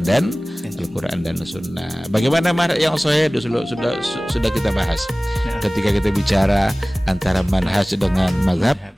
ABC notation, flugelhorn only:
X:1
M:4/4
L:1/16
Q:1/4=113
K:Cm
V:1 name="Flugelhorn"
z16 | z12 E G A2 | B c B3 c B4 B4 E2- | E2 z8 z2 E G B2 |]